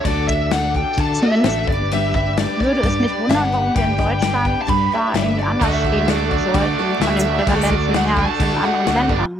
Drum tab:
CC |x-x-x-x-|x-x-x-x-|x-x-x-x-|x-x-x-x-|
SD |-oo---o-|--o---o-|-oo---o-|--o---o-|
BD |oo-oo--o|-o-oo---|oo-oo---|oo-oo---|

CC |x-x-x-x-|
SD |--o---o-|
BD |oo-oo--o|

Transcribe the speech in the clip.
Zumindest würde es mich wundern, warum wir in Deutschland da irgendwie anders stehen sollten von als den Prävalenzen her als in anderen Ländern.